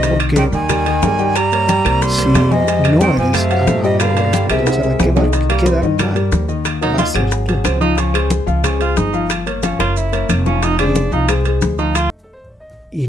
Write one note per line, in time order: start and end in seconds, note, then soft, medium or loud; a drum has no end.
0.00 0.47 C2 medium
0.00 0.18 C3 medium
0.00 0.30 D#3 medium
0.00 0.30 D#4 medium
0.00 0.18 D#5 medium
0.00 0.30 D#5 medium
0.00 high bongo medium
0.00 high conga soft
0.00 high timbale medium
0.00 maracas medium
0.20 high conga soft
0.20 high timbale loud
0.20 claves medium
0.20 maracas soft
0.36 0.44 D#3 medium
0.36 0.63 G3 medium
0.36 0.63 G4 medium
0.36 0.64 A#4 medium
0.36 0.44 G5 medium
0.36 high bongo medium
0.36 high conga loud
0.36 maracas medium
0.52 0.99 D#2 medium
0.52 1.38 D#3 medium
0.52 1.38 G#5 loud
0.52 high conga soft
0.52 maracas soft
0.69 0.83 G3 medium
0.69 0.83 G4 medium
0.69 0.83 A#4 medium
0.69 high bongo medium
0.69 high conga soft
0.69 low conga medium
0.69 high timbale loud
0.69 claves medium
0.69 maracas medium
0.86 1.00 D#3 medium
0.86 1.00 D#4 medium
0.86 1.00 D#5 medium
0.86 high conga soft
0.86 high timbale medium
0.86 maracas soft
1.02 1.79 G2 medium
1.02 1.16 G3 medium
1.02 1.16 G4 medium
1.02 1.17 A#4 medium
1.02 high bongo medium
1.02 low bongo medium
1.02 high conga medium
1.02 low timbale medium
1.02 maracas medium
1.19 1.46 G3 medium
1.19 1.46 G4 medium
1.19 1.46 G5 medium
1.19 high conga soft
1.19 maracas soft
1.35 2.02 G3 loud
1.35 2.04 A#5 loud
1.35 high bongo medium
1.35 high conga soft
1.35 high timbale medium
1.35 claves medium
1.35 maracas medium
1.52 1.66 A#3 medium
1.52 1.66 A#4 medium
1.52 1.66 C#5 medium
1.52 high conga soft
1.52 high timbale medium
1.52 maracas soft
1.68 1.82 G3 medium
1.68 1.82 G4 medium
1.68 1.82 G5 medium
1.68 high bongo medium
1.68 high conga loud
1.68 high timbale medium
1.68 maracas medium
1.84 2.31 C2 loud
1.84 2.12 A#3 medium
1.84 2.12 A#4 medium
1.84 2.12 C5 medium
1.84 high bongo soft
1.84 high conga soft
1.84 high timbale loud
1.84 claves medium
1.84 maracas soft
2.02 2.54 G3 loud
2.02 2.53 C6 loud
2.02 high bongo medium
2.02 high conga soft
2.02 maracas medium
2.18 2.45 A#3 medium
2.18 2.45 A#4 medium
2.18 2.46 C5 medium
2.18 high bongo soft
2.18 high conga soft
2.18 high timbale medium
2.18 maracas soft
2.34 3.12 F2 medium
2.34 high bongo medium
2.34 low bongo medium
2.34 high conga medium
2.34 high timbale medium
2.34 low timbale medium
2.34 claves medium
2.34 maracas medium
2.51 3.01 C3 medium
2.51 2.65 G#3 medium
2.51 2.65 G#4 medium
2.51 3.01 D#5 loud
2.51 2.65 G#5 loud
2.51 high bongo soft
2.51 high conga medium
2.51 maracas soft
2.67 2.95 G#3 medium
2.67 2.95 G#4 medium
2.67 2.95 G#5 medium
2.67 high bongo medium
2.67 high conga soft
2.67 high timbale medium
2.67 maracas medium
2.84 high conga soft
2.84 high timbale loud
2.84 claves medium
2.84 maracas soft
3.01 3.17 D#3 medium
3.01 3.28 C4 medium
3.01 3.28 C5 medium
3.01 3.28 D#5 medium
3.01 3.17 G5 loud
3.01 high bongo medium
3.01 high conga medium
3.01 maracas medium
3.17 3.63 F#2 medium
3.17 3.37 F3 medium
3.17 3.36 G#5 loud
3.17 high conga soft
3.17 maracas soft
3.33 3.84 C3 medium
3.33 3.47 A3 medium
3.33 3.48 A4 medium
3.33 3.48 C5 medium
3.33 3.83 F5 loud
3.33 high bongo medium
3.33 high conga soft
3.33 low conga medium
3.33 high timbale loud
3.33 claves medium
3.33 maracas medium
3.50 3.64 F#3 medium
3.50 3.64 F#4 medium
3.50 3.64 F#5 medium
3.50 high conga soft
3.50 high timbale medium
3.50 maracas soft
3.67 4.44 G2 medium
3.67 3.81 A3 medium
3.67 3.81 A4 medium
3.67 3.81 C5 medium
3.67 high bongo medium
3.67 low bongo medium
3.67 high conga medium
3.67 maracas medium
3.83 3.99 C3 medium
3.83 4.11 G3 medium
3.83 4.11 G4 medium
3.83 3.99 D#5 medium
3.83 4.11 G5 medium
3.83 high conga soft
3.83 maracas soft
4.00 4.47 D3 medium
4.00 4.46 F5 medium
4.00 high bongo medium
4.00 high conga soft
4.00 high timbale medium
4.00 claves medium
4.00 maracas medium
4.16 4.30 A#3 medium
4.16 4.30 A#4 medium
4.16 4.31 D5 medium
4.16 high conga soft
4.16 high timbale medium
4.16 maracas soft
4.33 4.47 G3 medium
4.33 4.47 G4 medium
4.33 4.47 G5 medium
4.33 high bongo medium
4.33 high conga loud
4.33 high timbale medium
4.33 maracas medium
4.50 4.96 C2 medium
4.50 5.12 C3 medium
4.50 4.77 G#3 medium
4.50 4.77 G#4 medium
4.50 4.77 A#4 medium
4.50 5.12 E5 medium
4.50 high bongo soft
4.50 high conga soft
4.50 high timbale loud
4.50 claves medium
4.50 maracas soft
4.67 high bongo medium
4.67 high conga soft
4.67 high timbale medium
4.67 maracas medium
4.83 5.10 G#3 medium
4.83 5.10 G#4 medium
4.83 5.10 A#4 medium
4.83 high bongo soft
4.83 high conga soft
4.83 maracas soft
4.99 5.77 C2 medium
4.99 high bongo medium
4.99 low bongo medium
4.99 high conga medium
4.99 low timbale medium
4.99 claves medium
4.99 maracas medium
5.16 5.30 D#3 medium
5.16 5.30 D#4 medium
5.16 5.30 D#5 medium
5.16 high bongo soft
5.16 high conga medium
5.16 low timbale loud
5.16 maracas soft
5.32 5.46 D#3 medium
5.32 5.46 D#4 medium
5.32 5.46 D#5 medium
5.32 high bongo medium
5.32 high conga soft
5.32 high timbale medium
5.32 maracas medium
5.49 5.76 G3 medium
5.49 5.68 A#3 medium
5.49 5.77 G4 medium
5.49 5.77 A#4 medium
5.49 high conga soft
5.49 high timbale medium
5.49 claves medium
5.49 maracas soft
5.66 5.83 C4 medium
5.66 high bongo medium
5.66 high conga medium
5.66 maracas medium
5.82 6.28 G2 medium
5.82 5.96 D#3 medium
5.82 5.96 D#4 medium
5.82 5.96 D#5 medium
5.82 high conga soft
5.82 maracas soft
5.99 6.12 G3 medium
5.99 6.13 G4 medium
5.99 6.13 A#4 medium
5.99 high bongo medium
5.99 high conga soft
5.99 low conga medium
5.99 high timbale medium
5.99 claves medium
5.99 maracas medium
6.15 6.42 G3 medium
6.15 6.43 G4 medium
6.15 6.43 A#4 medium
6.15 high conga soft
6.15 high timbale medium
6.15 maracas soft
6.32 7.09 D#2 medium
6.32 high bongo medium
6.32 low bongo medium
6.32 high conga medium
6.32 maracas medium
6.48 6.76 D#3 medium
6.48 6.76 D#4 medium
6.48 6.76 D#5 medium
6.48 high conga soft
6.48 maracas soft
6.65 high bongo medium
6.65 high conga soft
6.65 high timbale medium
6.65 claves medium
6.65 maracas medium
6.81 6.95 F#3 medium
6.81 6.98 D#4 medium
6.81 6.95 F#4 medium
6.81 6.95 A#4 medium
6.81 high conga soft
6.81 high timbale medium
6.81 maracas soft
6.98 7.12 D#3 medium
6.98 7.12 D#4 medium
6.98 7.08 F4 loud
6.98 7.12 D#5 medium
6.98 high bongo medium
6.98 high conga medium
6.98 high timbale medium
6.98 maracas medium
7.14 7.61 G#1 medium
7.14 7.42 F#3 medium
7.14 7.42 F#4 medium
7.14 7.42 G#4 medium
7.14 high bongo soft
7.14 high conga soft
7.14 high timbale medium
7.14 claves medium
7.14 maracas soft
7.31 high bongo medium
7.31 high conga soft
7.31 maracas medium
7.48 7.75 F#3 medium
7.48 7.75 F#4 medium
7.48 7.75 G#4 medium
7.48 high bongo soft
7.48 high conga soft
7.48 high timbale medium
7.48 maracas soft
7.64 8.42 C#2 medium
7.64 7.80 C4 medium
7.64 high bongo medium
7.64 low bongo medium
7.64 high conga medium
7.64 high timbale medium
7.64 claves medium
7.64 maracas medium
7.80 7.94 F3 medium
7.80 8.00 D#4 loud
7.80 7.94 F4 medium
7.80 7.95 F5 medium
7.80 high bongo soft
7.80 high conga medium
7.80 maracas soft
7.97 8.11 F3 medium
7.97 8.31 C#4 medium
7.97 8.11 F4 medium
7.97 8.11 F5 medium
7.97 high bongo medium
7.97 high timbale medium
7.97 maracas medium
8.13 8.41 G#3 medium
8.13 8.41 G#4 medium
8.13 8.41 C5 medium
8.13 high conga soft
8.13 high timbale loud
8.13 claves medium
8.13 maracas soft
8.30 high bongo medium
8.30 high conga medium
8.30 maracas medium
8.46 8.93 C#2 medium
8.46 8.60 F3 medium
8.46 8.61 F4 medium
8.46 8.61 F5 medium
8.46 high conga soft
8.46 maracas soft
8.63 8.77 G#3 medium
8.63 8.80 C#4 medium
8.63 8.77 G#4 medium
8.63 8.77 C5 medium
8.63 high bongo medium
8.63 high conga soft
8.63 low conga medium
8.63 high timbale loud
8.63 claves medium
8.63 maracas medium
8.79 9.07 G#3 medium
8.79 8.99 F4 loud
8.79 9.07 G#4 medium
8.79 9.07 C5 medium
8.79 high conga soft
8.79 high timbale medium
8.79 maracas soft
8.97 9.74 G1 medium
8.97 9.30 D#4 medium
8.97 high bongo medium
8.97 low bongo medium
8.97 high conga medium
8.97 maracas medium
9.13 9.40 F3 medium
9.13 9.41 F4 medium
9.13 9.41 F5 medium
9.13 high conga soft
9.13 maracas soft
9.30 high bongo medium
9.30 high conga soft
9.30 high timbale medium
9.30 claves medium
9.30 maracas medium
9.46 9.60 A#3 medium
9.46 9.60 A#4 medium
9.46 9.60 C#5 medium
9.46 high conga soft
9.46 high timbale medium
9.46 maracas soft
9.63 9.77 F3 medium
9.63 9.79 C#4 medium
9.63 9.77 F4 medium
9.63 9.77 F5 medium
9.63 high bongo medium
9.63 high conga loud
9.63 high timbale medium
9.63 maracas medium
9.79 10.26 F#1 medium
9.79 10.06 A#3 medium
9.79 9.98 F4 loud
9.79 10.07 A#4 medium
9.79 10.07 C#5 medium
9.79 high bongo medium
9.79 high conga soft
9.79 high timbale medium
9.79 claves medium
9.79 maracas soft
9.97 10.30 E4 medium
9.97 high conga soft
9.97 maracas medium
10.12 10.40 A#3 medium
10.12 10.40 A#4 medium
10.12 10.40 C#5 medium
10.12 high conga soft
10.12 high timbale medium
10.12 maracas soft
10.29 11.07 F1 medium
10.29 low bongo medium
10.29 high conga medium
10.29 high timbale loud
10.29 claves medium
10.29 maracas medium
10.45 10.59 F3 medium
10.45 10.64 C#4 loud
10.45 10.60 F4 medium
10.45 10.60 F5 medium
10.45 low bongo medium
10.45 high conga medium
10.45 maracas soft
10.62 10.76 F3 medium
10.62 10.78 D#4 loud
10.62 10.76 F4 medium
10.62 10.76 F5 medium
10.62 high bongo medium
10.62 high conga soft
10.62 high timbale medium
10.62 maracas medium
10.79 11.06 G#3 medium
10.79 11.10 D4 medium
10.79 11.07 G#4 medium
10.79 11.07 C5 medium
10.79 high conga soft
10.79 high timbale loud
10.79 claves medium
10.79 maracas soft
10.95 high bongo medium
10.95 high conga loud
10.95 maracas medium
11.12 11.58 C2 loud
11.12 11.26 F3 medium
11.12 11.28 D#4 loud
11.12 11.26 F4 medium
11.12 11.26 F5 medium
11.12 high conga soft
11.12 maracas soft
11.29 11.42 G#3 medium
11.29 11.43 G#4 medium
11.29 11.43 C5 medium
11.29 high bongo medium
11.29 high conga soft
11.29 low conga medium
11.29 high timbale loud
11.29 claves medium
11.29 maracas medium
11.45 11.73 G#3 medium
11.45 11.73 G#4 medium
11.45 11.73 C5 medium
11.45 high conga soft
11.45 high timbale medium
11.45 maracas soft
11.61 12.10 D2 medium
11.61 high bongo medium
11.61 low bongo medium
11.61 high conga medium
11.61 maracas medium
11.78 12.06 F3 medium
11.78 11.97 D#4 loud
11.78 12.06 F4 medium
11.78 12.06 F5 medium
11.78 high conga soft
11.78 maracas soft
11.95 12.10 F4 loud
11.95 high bongo medium
11.95 high conga soft
11.95 high timbale medium
11.95 claves medium
11.95 maracas medium